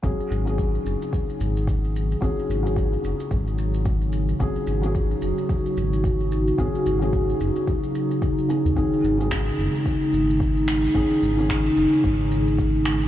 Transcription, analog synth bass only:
0.04 0.14 G#1 medium
0.30 0.79 G#1 medium
0.85 0.96 F#1 medium
1.40 2.16 G#1 medium
2.22 2.32 G#1 loud
2.49 2.97 G#1 medium
3.03 3.14 F#1 medium
3.31 4.34 G#1 medium
4.40 4.51 G#1 medium
4.67 5.15 G#1 medium
5.22 5.32 F#1 medium
5.77 6.52 G#1 medium
6.59 6.69 G#1 loud
6.86 7.34 G#1 medium
7.40 7.50 F#1 medium
8.65 8.73 D#2 medium
8.77 8.87 G#1 medium
9.03 9.52 G#1 medium
9.58 9.68 F#1 medium
10.13 10.88 G#1 medium
10.95 11.05 G#1 loud
11.22 11.70 G#1 medium
11.77 11.87 F#1 medium
12.04 13.07 G#1 medium

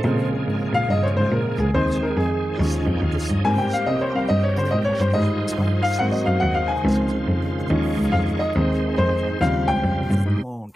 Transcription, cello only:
0.04 0.40 A#2 loud
0.47 0.69 G#2 medium
0.73 0.86 A#2 medium
0.89 1.12 G2 medium
1.16 1.29 G#2 loud
1.32 1.54 A#2 medium
1.59 1.72 C#2 medium
1.74 2.11 D#2 medium
2.17 2.53 F2 medium
2.59 2.82 D#2 medium
2.86 3.00 F2 medium
3.02 3.25 D#2 medium
3.29 3.42 G2 medium
3.44 3.81 G#2 loud
3.87 4.24 C3 medium
4.30 4.66 G2 medium
4.73 4.96 G#2 medium
4.99 5.13 G2 loud
5.15 5.51 G#2 medium
5.58 5.94 G2 medium
6.00 6.23 G#2 medium
6.27 6.40 F#2 medium
6.42 6.79 D#2 medium
6.85 7.21 C#2 loud
7.28 7.64 F2 medium
7.70 7.93 D#2 loud
7.97 8.11 C#2 medium
8.13 8.49 F2 medium
8.55 8.92 D#2 loud
8.98 9.34 F2 medium
9.41 9.63 D#2 loud
9.67 9.81 C#2 medium
9.83 10.06 F2 medium
10.10 10.23 G2 loud
10.26 10.44 G#2 medium

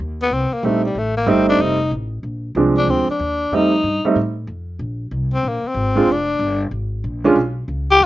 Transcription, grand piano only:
0.63 0.81 G3 soft
0.63 0.82 A3 soft
0.63 0.82 C4 soft
0.63 0.82 D#4 medium
1.26 1.75 G3 medium
1.26 1.75 A3 medium
1.26 1.75 C4 medium
1.26 1.76 D#4 medium
2.56 3.04 F3 medium
2.56 3.04 G#3 medium
2.56 3.05 C4 medium
2.56 3.05 D4 medium
3.53 3.71 G3 soft
3.53 3.71 A3 medium
3.53 3.71 C4 soft
3.53 3.71 D#4 medium
4.05 4.15 G3 medium
4.05 4.15 A3 medium
4.05 4.15 C4 medium
4.05 4.16 D#4 medium
5.95 6.06 G#3 medium
5.95 6.07 C4 medium
5.95 6.07 D4 soft
5.95 6.07 F4 medium
7.24 7.35 G#3 medium
7.24 7.35 C#4 medium
7.24 7.35 D4 medium
7.24 7.36 F4 medium

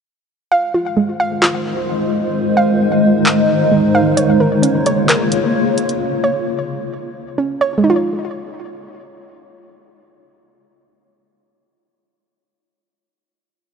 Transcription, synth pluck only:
0.52 1.19 F5 loud
0.74 1.41 F4 medium
0.97 2.34 G#3 medium
1.20 2.56 F5 loud
1.42 2.80 F4 medium
2.57 3.94 F5 loud
3.72 4.17 G#3 medium
3.95 4.18 F5 medium
4.17 4.85 C#5 loud
4.40 5.08 A#4 medium
4.62 6.00 C#4 medium
4.86 6.23 C#5 loud
5.09 6.46 A#4 medium
6.24 7.60 C#5 medium
7.38 7.84 C#4 medium
7.61 7.84 C#5 loud
7.78 11.18 G#3 medium
7.84 11.24 D#4 medium
7.90 11.30 F4 medium

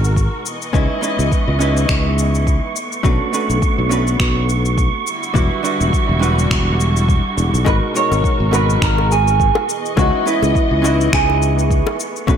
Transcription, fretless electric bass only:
0.00 0.27 G#1 medium
0.74 0.86 C#2 medium
1.19 1.29 C#2 medium
1.48 1.85 C#2 medium
1.89 2.57 C#2 medium
3.04 3.17 B1 medium
3.49 3.59 B1 medium
3.78 4.15 B1 medium
4.20 4.88 B1 loud
5.35 5.48 E1 medium
5.80 5.90 E1 medium
6.09 6.46 E1 medium
6.51 7.19 E1 medium
7.37 7.50 E1 medium
7.54 7.63 B1 medium
7.66 7.79 G#1 medium
8.11 8.21 G#1 medium
8.40 8.77 G#1 medium
8.82 9.50 G#1 medium
9.97 10.10 C#2 medium
10.42 10.52 C#2 medium
10.71 11.08 C#2 medium
11.13 11.81 C#2 loud
12.28 12.38 B1 medium

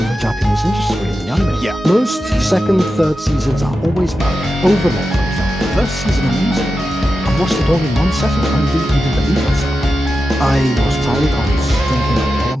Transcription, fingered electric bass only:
0.19 0.38 F#1 medium
0.42 1.16 G#1 medium
1.37 1.56 G#1 medium
2.32 3.05 G#2 medium
3.26 3.63 G#1 medium
3.74 3.95 D#1 medium
3.98 4.19 F1 medium
4.21 4.39 F#1 medium
4.44 4.99 F#1 loud
5.14 5.33 A#1 medium
5.38 5.66 F#1 loud
5.73 6.01 F#1 medium
6.08 6.81 F#1 medium
7.03 7.21 D#1 loud
7.26 7.53 A#1 loud
7.61 7.79 F#1 loud
7.96 8.14 C#2 loud
8.19 8.74 C#2 medium
8.89 9.08 F1 medium
9.13 9.41 C#2 loud
9.48 9.75 C#2 medium
9.83 10.56 C#2 medium
10.77 10.95 C2 medium
11.01 11.28 F1 loud
11.36 11.54 C#2 loud
11.70 12.43 C#2 loud

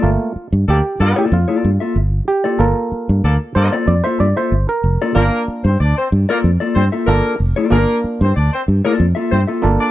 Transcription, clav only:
0.00 0.32 A3 medium
0.00 0.32 A#3 medium
0.00 0.47 F4 medium
0.00 0.95 A4 medium
0.70 0.99 G4 medium
1.02 1.17 F4 medium
1.19 1.25 G4 medium
1.33 2.25 F4 medium
2.28 2.61 G4 medium
2.59 5.12 A#3 medium
2.59 5.12 F4 medium
2.59 5.11 A4 medium
2.59 3.52 A#4 medium
3.55 3.85 C5 loud
3.88 4.05 D5 loud
4.04 4.18 C5 loud
4.20 4.36 D5 loud
4.37 4.67 C5 loud
4.69 5.13 A#4 medium
5.15 5.69 A#3 medium
5.15 5.70 D4 medium
5.15 5.70 F4 medium
5.15 5.70 A#4 medium
7.07 7.34 A#3 medium
7.07 7.35 D4 medium
7.07 7.35 F4 medium
7.07 7.35 A4 loud
7.70 8.25 A#3 loud
7.70 8.25 D4 medium
7.70 8.26 F4 medium
7.70 7.79 G#4 medium
7.79 8.29 A#4 loud
9.62 9.90 A#3 loud
9.62 9.90 D4 medium
9.62 9.90 F4 medium
9.62 9.91 A4 medium

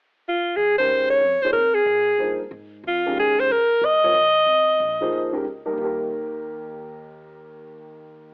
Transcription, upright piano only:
0.79 1.21 D#3 soft
0.79 1.21 G#3 soft
0.79 1.20 C#4 soft
0.79 1.21 G4 soft
0.79 1.21 A#4 medium
1.44 1.54 F3 medium
1.44 1.54 A#3 soft
1.44 1.54 D#4 soft
1.44 1.54 G#4 soft
1.44 1.55 C#5 medium
2.19 2.38 F3 soft
2.19 2.39 A#3 soft
2.19 2.39 D#4 soft
2.19 2.39 G#4 soft
2.19 2.39 C5 medium
3.06 3.48 D#3 medium
3.06 3.48 G#3 medium
3.06 3.48 C#4 medium
3.06 3.48 G4 medium
3.06 3.48 A#4 medium
4.04 4.14 G3 medium
4.04 4.14 C4 medium
4.04 4.14 F4 medium
4.04 4.14 A#4 medium
4.04 4.14 C#5 medium
5.01 5.31 F3 medium
5.01 5.32 A#3 medium
5.01 5.32 D#4 medium
5.01 5.32 G#4 medium
5.01 5.32 C5 medium
5.32 5.43 D#3 medium
5.32 5.44 G#3 soft
5.32 5.44 C#4 medium
5.32 5.44 G4 medium
5.32 5.44 A#4 medium
5.65 6.08 G3 medium
5.65 5.77 A#3 medium
5.65 6.08 D#4 medium
5.65 5.79 G4 soft
5.65 5.83 A#4 medium
5.73 8.34 D#2 medium
5.73 8.34 D#3 medium
5.79 8.34 A#3 medium
5.79 8.34 G4 medium
5.85 8.34 A#4 medium

